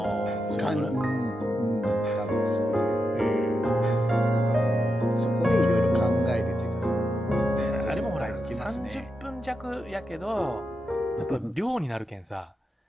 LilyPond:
<<
  \new Staff \with { instrumentName = "Grand piano" } { \time 4/4 \key aes \major \tempo 4 = 66 << { r4 <aes'' c''' ees''' bes'''>4 r2 | r1 | r1 | } \\ { <c'' f''>2 <aes' c''>8 <bes' des''>8 <f' aes'>8 <g' bes'>8 | <aes' c''>8 <des'' f''>8 <c'' ees''>4 <bes' des''>4. <aes' c''>8 | <aes' des''>2. <f' aes'>8 <g' bes'>8 | } >> }
  \new Staff \with { instrumentName = "Grand piano" } { \time 4/4 \key aes \major aes,8 <aes c' ees' bes'>4 <aes c' ees' bes'>8 aes,8 <aes bes ees' f'>4 <aes bes ees' f'>8 | bes,8 <aes bes c' f'>4 <aes bes c' f'>8 f,8 <aes bes c' f'>4 <aes bes c' f'>8 | <des, aes c' f'>1 | }
>>